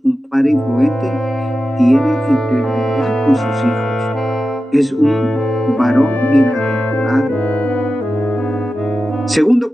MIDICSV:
0, 0, Header, 1, 5, 480
1, 0, Start_track
1, 0, Key_signature, 0, "minor"
1, 0, Tempo, 756620
1, 277, Time_signature, 3, 2, 24, 8
1, 756, Tempo, 723764
1, 2196, Tempo, 764331
1, 2676, Tempo, 823045
1, 3636, Tempo, 752823
1, 4596, Tempo, 729040
1, 5968, End_track
2, 0, Start_track
2, 0, Title_t, "Clarinet"
2, 0, Program_c, 0, 71
2, 270, Note_on_c, 0, 76, 32
2, 728, Note_off_c, 0, 76, 0
2, 754, Note_on_c, 0, 76, 36
2, 1696, Note_off_c, 0, 76, 0
2, 1711, Note_on_c, 0, 76, 42
2, 2197, Note_on_c, 0, 77, 44
2, 2206, Note_off_c, 0, 76, 0
2, 2674, Note_on_c, 0, 76, 38
2, 2683, Note_off_c, 0, 77, 0
2, 2948, Note_off_c, 0, 76, 0
2, 3147, Note_on_c, 0, 69, 53
2, 3634, Note_on_c, 0, 74, 61
2, 3644, Note_off_c, 0, 69, 0
2, 4120, Note_on_c, 0, 72, 47
2, 4130, Note_off_c, 0, 74, 0
2, 4595, Note_off_c, 0, 72, 0
2, 4598, Note_on_c, 0, 71, 57
2, 5083, Note_on_c, 0, 68, 50
2, 5092, Note_off_c, 0, 71, 0
2, 5798, Note_off_c, 0, 68, 0
2, 5968, End_track
3, 0, Start_track
3, 0, Title_t, "Alto saxophone"
3, 0, Program_c, 1, 65
3, 279, Note_on_c, 1, 69, 34
3, 523, Note_on_c, 1, 71, 36
3, 533, Note_off_c, 1, 69, 0
3, 762, Note_on_c, 1, 72, 35
3, 772, Note_off_c, 1, 71, 0
3, 1003, Note_off_c, 1, 72, 0
3, 1008, Note_on_c, 1, 72, 36
3, 1237, Note_off_c, 1, 72, 0
3, 1250, Note_on_c, 1, 71, 44
3, 1484, Note_on_c, 1, 69, 38
3, 1493, Note_off_c, 1, 71, 0
3, 2196, Note_on_c, 1, 72, 45
3, 2205, Note_off_c, 1, 69, 0
3, 2432, Note_on_c, 1, 71, 43
3, 2442, Note_off_c, 1, 72, 0
3, 2681, Note_on_c, 1, 69, 42
3, 2690, Note_off_c, 1, 71, 0
3, 2952, Note_off_c, 1, 69, 0
3, 3153, Note_on_c, 1, 64, 34
3, 3399, Note_on_c, 1, 69, 31
3, 3408, Note_off_c, 1, 64, 0
3, 3640, Note_on_c, 1, 64, 34
3, 3649, Note_off_c, 1, 69, 0
3, 3888, Note_on_c, 1, 69, 30
3, 3898, Note_off_c, 1, 64, 0
3, 4118, Note_off_c, 1, 69, 0
3, 4122, Note_on_c, 1, 64, 32
3, 4363, Note_on_c, 1, 69, 28
3, 4372, Note_off_c, 1, 64, 0
3, 4596, Note_off_c, 1, 69, 0
3, 4603, Note_on_c, 1, 64, 34
3, 4837, Note_on_c, 1, 62, 34
3, 4847, Note_off_c, 1, 64, 0
3, 5075, Note_on_c, 1, 64, 33
3, 5085, Note_off_c, 1, 62, 0
3, 5321, Note_on_c, 1, 62, 33
3, 5331, Note_off_c, 1, 64, 0
3, 5556, Note_off_c, 1, 62, 0
3, 5560, Note_on_c, 1, 64, 36
3, 5791, Note_on_c, 1, 62, 33
3, 5801, Note_off_c, 1, 64, 0
3, 5968, Note_off_c, 1, 62, 0
3, 5968, End_track
4, 0, Start_track
4, 0, Title_t, "Tenor saxophone"
4, 0, Program_c, 2, 66
4, 279, Note_on_c, 2, 60, 36
4, 1212, Note_off_c, 2, 60, 0
4, 1240, Note_on_c, 2, 62, 39
4, 1718, Note_on_c, 2, 60, 42
4, 1728, Note_off_c, 2, 62, 0
4, 1962, Note_on_c, 2, 59, 50
4, 1971, Note_off_c, 2, 60, 0
4, 2203, Note_on_c, 2, 57, 42
4, 2212, Note_off_c, 2, 59, 0
4, 2679, Note_off_c, 2, 57, 0
4, 2682, Note_on_c, 2, 60, 43
4, 2947, Note_off_c, 2, 60, 0
4, 3157, Note_on_c, 2, 57, 35
4, 3396, Note_on_c, 2, 60, 30
4, 3405, Note_off_c, 2, 57, 0
4, 3636, Note_on_c, 2, 57, 30
4, 3646, Note_off_c, 2, 60, 0
4, 3887, Note_on_c, 2, 60, 32
4, 3896, Note_off_c, 2, 57, 0
4, 4121, Note_off_c, 2, 60, 0
4, 4125, Note_on_c, 2, 57, 35
4, 4370, Note_on_c, 2, 60, 28
4, 4379, Note_off_c, 2, 57, 0
4, 4597, Note_off_c, 2, 60, 0
4, 4601, Note_on_c, 2, 56, 35
4, 4841, Note_on_c, 2, 59, 32
4, 4851, Note_off_c, 2, 56, 0
4, 5080, Note_on_c, 2, 56, 34
4, 5090, Note_off_c, 2, 59, 0
4, 5318, Note_on_c, 2, 59, 33
4, 5328, Note_off_c, 2, 56, 0
4, 5553, Note_off_c, 2, 59, 0
4, 5557, Note_on_c, 2, 56, 34
4, 5798, Note_on_c, 2, 59, 32
4, 5807, Note_off_c, 2, 56, 0
4, 5968, Note_off_c, 2, 59, 0
4, 5968, End_track
5, 0, Start_track
5, 0, Title_t, "Bass clarinet"
5, 0, Program_c, 3, 71
5, 276, Note_on_c, 3, 45, 35
5, 2925, Note_off_c, 3, 45, 0
5, 3152, Note_on_c, 3, 45, 43
5, 3580, Note_off_c, 3, 45, 0
5, 3635, Note_on_c, 3, 45, 39
5, 4064, Note_off_c, 3, 45, 0
5, 4119, Note_on_c, 3, 45, 42
5, 4539, Note_off_c, 3, 45, 0
5, 4591, Note_on_c, 3, 44, 44
5, 5016, Note_off_c, 3, 44, 0
5, 5073, Note_on_c, 3, 44, 40
5, 5498, Note_off_c, 3, 44, 0
5, 5555, Note_on_c, 3, 44, 47
5, 5968, Note_off_c, 3, 44, 0
5, 5968, End_track
0, 0, End_of_file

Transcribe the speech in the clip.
un padre influente tiene integridad con sus hijos. Es un varón bienaventurado. Segundo